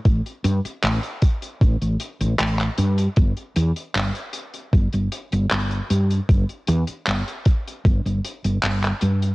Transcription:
<<
  \new Staff \with { instrumentName = "Fretless electric bass" } { \clef bass \time 4/4 \key a \dorian \tempo 4 = 77 a,,16 r16 g,16 r16 a,,16 r8. a,,16 a,,16 r16 a,,16 a,,16 r16 g,16 r16 | g,,16 r16 e,16 r16 g,,16 r8. g,,16 g,,16 r16 g,,16 g,,16 r16 g,16 r16 | g,,16 r16 e,16 r16 g,,16 r8. g,,16 g,,16 r16 g,,16 g,,16 r16 g,16 r16 | }
  \new DrumStaff \with { instrumentName = "Drums" } \drummode { \time 4/4 <hh bd>16 hh16 hh16 hh16 <hc hh>16 hh16 <hh bd>16 hh16 <hh bd>16 hh16 hh16 hh16 <hc hh>16 <hc hh>16 hh16 hh16 | <hh bd>16 hh16 hh16 hh16 <hc hh>16 hh16 hh16 hh16 <hh bd>16 hh16 hh16 hh16 <hc hh>16 hh16 hh16 hh16 | <hh bd>16 hh16 hh16 hh16 <hc hh>16 hh16 <hh bd>16 hh16 <hh bd>16 hh16 hh16 hh16 <hc hh>16 <hc hh>16 hh16 hh16 | }
>>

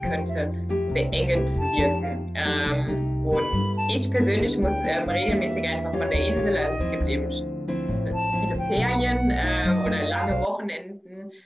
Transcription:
<<
  \new Staff \with { instrumentName = "Flute" } { \time 4/4 \key f \lydian \tempo 4 = 138 g''8 e''8 r2 r8 a''8~ | a''8 f''8 r2 r8 b''8~ | b''8 a''8 r4. g''4 f''8 | e''4. cis''4. dis''4 |
r2 r8 a''4 g''8 | fis''4. dis''4. eis''4 | }
  \new Staff \with { instrumentName = "Nylon-string guitar" } { \time 4/4 \key f \lydian << { <a e' g'>4. <a e' g'>4. <a e' g'>4 | <a ees' g'>4 r8 <a ees' g'>4 <a ees' g'>4 <b e' a'>8~ | <b e' a'>4. <b e' a'>4. <b e' a'>8 r8 | <bes d' g'>4. <cis' f' g'>4 <cis' eis' g'>4 <eis c' e'>8~ |
<eis c' e'>4. <f c' e'>4. <f c' e'>4 | <a dis'>4 r8 <a dis' eis'>4 <a dis' eis'>4 <d' a' c''>8 | } \\ { f2 c2 | f2 c2 | g2 d2 | e2 dis2 |
d2 a,2 | b,2 fis2 | } >> }
  \new Staff \with { instrumentName = "Upright bass" } { \clef bass \time 4/4 \key f \lydian f,2 c,8 c,4 f,16 r16 | f,2 c,8 c,4 f,16 r16 | g,2 d,8 d,4 g,16 r16 | e,2 dis,8 ais,,4 dis,16 r16 |
d,2 a,,8 a,,4 d,16 r16 | b,,2 fis,8 fis,4 b,,16 r16 | }
>>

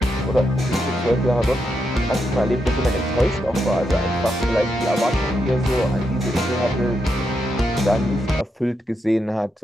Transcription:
<<
  \new Staff \with { instrumentName = "Tonewheel organ" } { \time 4/4 \key c \minor \tempo 4 = 85 <ees' g' c'' ees''>1 | <g' c'' ees''>2~ <g' c'' ees''>16 <bes f' bes' f''>4 <ees' g' c'' ees''>8.~ | <ees' g' c'' ees''>2.~ <ees' g' c'' ees''>16 <ees' c''>8. | }
  \new Staff \with { instrumentName = "Distorted electric guitar" } { \clef bass \time 4/4 \key c \minor <c g>16 <c g>16 <c g>8 <f c' f'>8 <c g>8 <c g c'>8. <bes f'>16 <c g>16 <c g>8 <ees bes ees'>16~ | <ees bes ees'>8 <c g>16 r16 <c g>16 <c g>16 <f c' f'>8. <bes f' bes'>4 <c g>16 <c g>16 <c g>16 | <c g>16 <c g>16 <c g>8 <f c' f'>8 <c g>8 <c g c'>8. <bes f'>16 <c g>16 <c g>8 <ees bes ees'>16 | }
  \new Staff \with { instrumentName = "Distorted electric guitar" } { \clef bass \time 4/4 \key c \minor <c g>16 <c g>16 <c g>8 <f c' f'>8 <c g>8 <c g c'>8. <bes f'>16 <c g>16 <c g>8 <ees bes ees'>16~ | <ees bes ees'>8 <c g>16 r16 <c g>16 <c g>16 <f c' f'>8. <bes f' bes'>4 <c g>16 <c g>16 <c g>16 | <c g>16 <c g>16 <c g>8 <f c' f'>8 <c g>8 <c g c'>8. <bes f'>16 <c g>16 <c g>8 <ees bes ees'>16 | }
  \new Staff \with { instrumentName = "Overdriven electric guitar" } { \clef bass \time 4/4 \key c \minor <c g>16 <c g>16 <c g>8 <f c' f'>8 <c g>8 <c g c'>8. <bes f'>16 <c g>16 <c g>8 <ees bes ees'>16~ | <ees bes ees'>8 <c g>16 r16 <c g>16 <c g>16 <f c' f'>8. <bes f' bes'>4 <c g>16 <c g>16 <c g>16 | <c g>16 <c g>16 <c g>8 <f c' f'>8 <c g>8 <c g c'>8. <bes f'>16 <c g>16 <c g>8 <ees bes ees'>16 | }
  \new Staff \with { instrumentName = "Picked electric bass" } { \clef bass \time 4/4 \key c \minor c,16 c,16 c,8 f,8 c,8 c,8. bes,16 c,16 c,8 ees,16~ | ees,8 c,16 r16 c,16 c,16 f,8. bes,4 c,16 c,16 c,16 | c,16 c,16 c,8 f,8 c,8 c,8. bes,16 c,16 c,8 ees,16 | }
  \new DrumStaff \with { instrumentName = "Drums" } \drummode { \time 4/4 <hh bd>8. sn16 <hh sn>4 <hh bd>8. bd16 <hh sn>8. bd16 | <hh bd>8 bd8 <hh sn>8 bd8 hh16 bd8 sn16 <hh sn>16 bd8. | <hh bd>8. sn16 <hh sn>4 <hh bd>8. bd16 <hh sn>8. bd16 | }
>>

